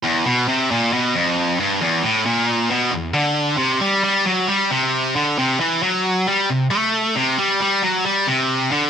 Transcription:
\new Staff \with { instrumentName = "Distorted electric guitar" } { \clef bass \time 4/4 \key e \minor \tempo 4 = 135 e,8 b,8 c8 ais,8 b,8 f,4 g,8 | e,8 a,8 ais,4 b,8 e,8 d4 | c8 g8 g8 fis8 g8 c4 d8 | c8 e8 fis4 g8 c8 a4 |
c8 g8 g8 fis8 g8 c4 d8 | }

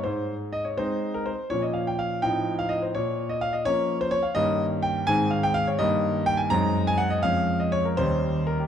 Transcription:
<<
  \new Staff \with { instrumentName = "Grand piano" } { \time 6/8 \key aes \major \tempo 4. = 83 c''4 ees''16 des''16 c''8. bes'16 c''8 | des''16 ees''16 f''16 g''16 f''8 g''8. f''16 ees''16 c''16 | des''8. ees''16 f''16 ees''16 des''8. c''16 des''16 f''16 | ees''4 g''8 aes''8 f''16 g''16 f''16 des''16 |
ees''4 g''16 aes''16 bes''8. aes''16 ges''16 ees''16 | f''8. ees''16 des''16 bes'16 c''4 bes'16 g'16 | }
  \new Staff \with { instrumentName = "Grand piano" } { \clef bass \time 6/8 \key aes \major aes,4. <aes c' ees'>4. | <bes, f des'>4. <a, f c' ees'>4. | bes,4. <f bes des'>4. | <g, ees bes des'>4. <aes, ees aes c'>4. |
<g, ees bes ees'>4. <ges, aes c' ees'>4. | <f, aes des'>4. <ees, g des' ees'>4. | }
>>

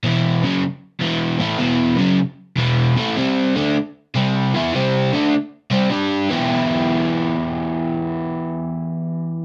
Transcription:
\new Staff \with { instrumentName = "Overdriven electric guitar" } { \clef bass \time 4/4 \key e \minor \tempo 4 = 153 <e, b, e>4 <fis, cis fis>8 r4 <e, b, e>4 <a, e a>8 | <e, b, e>4 <fis, cis fis>8 r4 <e, b, e>4 <a, e a>8 | <c g c'>4 <d a d'>8 r4 <c g c'>4 <e b e'>8 | <c g c'>4 <d a d'>8 r4 <c g c'>8 <g d' g'>4 |
<e b e' g'>1~ | <e b e' g'>1 | }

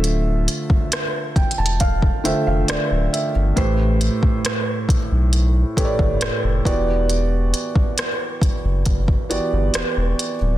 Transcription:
<<
  \new Staff \with { instrumentName = "Felt piano" } { \time 4/4 \key a \minor \tempo 4 = 68 << { r4. g''16 a''16 f''8 g''16 f''16 d''8 e''8 | r1 | r1 | } \\ { <d a f' c'' e''>4 r4. <d a f' c'' e''>4 r8 | <a, a g' b' c''>4. r4 <a, a g' b' cis'' d''>4 <e b fis' g' d''>8~ | <e b fis' g' d''>4 r4. <e b fis' g' d''>4 r8 | } >> }
  \new Staff \with { instrumentName = "Sub bass" } { \clef bass \time 4/4 \key a \minor d,,8. e,,16 r8 e,,16 e,,8. f,,16 f,,16 d,,16 d,,16 r16 g,,16 | a,,8. b,,16 r8 b,,16 b,,8. g,,16 g,,16 f,,16 f,,16 e,,8~ | e,,8. fis,,16 r8 fis,,16 fis,,8. g,,16 g,,16 e,,16 e,,16 r16 d,,16 | }
  \new DrumStaff \with { instrumentName = "Drums" } \drummode { \time 4/4 hh8 hh16 bd16 \tuplet 3/2 { <hh ss>16 r16 r16 <hh bd>16 hh16 hh16 } <hh bd>16 bd16 hh8 <hh ss>8 hh8 | <hh bd>8 hh16 bd16 <hh ss>8 <hh bd>8 hh8 <hh bd>16 bd16 <hh ss>8 <hh bd>8 | hh8 hh16 bd16 <hh ss>8 <hh bd>8 <hh bd>16 bd16 hh8 <hh ss>8 hh8 | }
>>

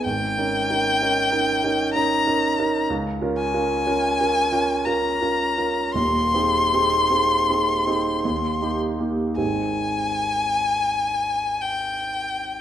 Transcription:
<<
  \new Staff \with { instrumentName = "Violin" } { \time 3/4 \key dis \phrygian \tempo 4 = 56 g''2 ais''4 | \key aes \major r8 aes''4. bes''4 | c'''2~ c'''8 r8 | aes''2 g''4 | }
  \new Staff \with { instrumentName = "Grand piano" } { \time 3/4 \key dis \phrygian \tuplet 3/2 { gis,,8 <cis' dis' ais'>8 <cis' dis' ais'>8 <cis' dis' ais'>8 <cis' dis' ais'>8 <cis' dis' ais'>8 <cis' dis' ais'>8 <cis' dis' ais'>8 <cis' dis' ais'>8 } | \key aes \major \tuplet 3/2 { des,8 <des' f' bes'>8 <des' f' bes'>8 <des' f' bes'>8 <des' f' bes'>8 <des' f' bes'>8 <des' f' bes'>8 <des' f' bes'>8 <des' f' bes'>8 } | \tuplet 3/2 { <ees,, ees,>8 <c' ees' aes'>8 <c' ees' aes'>8 <c' ees' aes'>8 <c' ees' aes'>8 <c' ees' aes'>8 ees,8 <bes ees' g'>8 <bes ees' g'>8 } | <aes,, c' ees' aes'>2. | }
>>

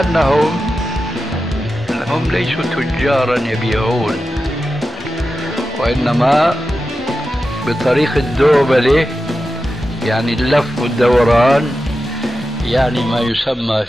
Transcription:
<<
  \new Staff \with { instrumentName = "Transistor combo organ" } { \time 4/4 \key d \major \tempo 4 = 162 a'2. r4 | r1 | r1 | r1 |
r2. a'8 b'8 | cis''8 a'4~ a'16 fis'8. e'4 fis'8 | e'2 r2 | r1 |
r2. b'8 cis''8 | }
  \new Staff \with { instrumentName = "Distorted electric guitar" } { \clef bass \time 4/4 \key d \major <a, e a>4 <a, e a>8 <a, e a>8 <a, e a>4 <a, e a>8 <a, e a>8 | <a, a>16 a,8 r8. <b, b>4~ <b, b>16 <e e'>4~ <e e'>16 | <a, a>16 a,8 r8. <b, b>4~ <b, b>16 <e e'>4~ <e e'>16 | <d d'>16 d8 r8. <e e'>4~ <e e'>16 <a a'>4~ <a a'>16 |
<d d'>16 d8 r8. <e e'>8 <g g'>16 <d d'>16 <d' d''>16 <c' c''>16 <d d'>8 <b b'>8 | <a, e a>8 <a, e>8 <a, e>8 <a, e>8 <a, e>8 <a, e>8 <a, e>8 <a, e>8 | <a, e>8 <a, e>8 <a, e>8 <a, e>8 <a, e>8 <a, e>8 <a, e>8 <a, e>8 | <d a d'>8 <d a>8 <d a>8 <d a>8 <d a>8 <d a>8 <d a>8 <d a>8 |
<d a>8 <d a>8 <d a>8 <d a>8 <g, d g>8 <g, d>8 <e, b, e>8 <e, b,>8 | }
  \new DrumStaff \with { instrumentName = "Drums" } \drummode { \time 4/4 <cymc bd>8 <cymc bd sn>8 <cymc sn>8 cymc16 bd16 <cymc bd>8 <cymc bd>8 sn8 tomfh8 | <bd cymr>8 cymr8 <cymr sn>8 cymr8 <bd cymr>8 cymr8 <cymr sn>8 cymr16 bd16 | <bd cymr>16 sn16 cymr8 <cymr sn>8 cymr8 <bd cymr>8 cymr8 <cymr sn>8 cymr16 bd16 | <bd cymr>8 cymr8 <cymr sn>8 cymr8 <bd cymr>8 <cymr sn>8 <cymr sn>8 cymr16 bd16 |
<bd cymr>16 sn16 cymr8 <cymr sn>8 cymr8 <bd cymr>8 <cymr sn>8 <cymr sn>8 cymr16 bd16 | <hho bd>8 hho8 <hho sn>8 hho8 <hho bd>8 <hho bd>8 <hho sn>8 hho8 | <hho bd>8 hho8 <hho sn>8 hho8 <hho bd>8 <hho bd>8 <hho sn>8 hho8 | <hho bd>8 hho8 <hho sn>8 hho8 <hho bd>8 <hho bd>8 <hho sn>8 hho8 |
<hho bd>8 hho8 <hho sn>8 hho8 <hho bd>8 <hho bd>8 <hho sn>8 hho8 | }
>>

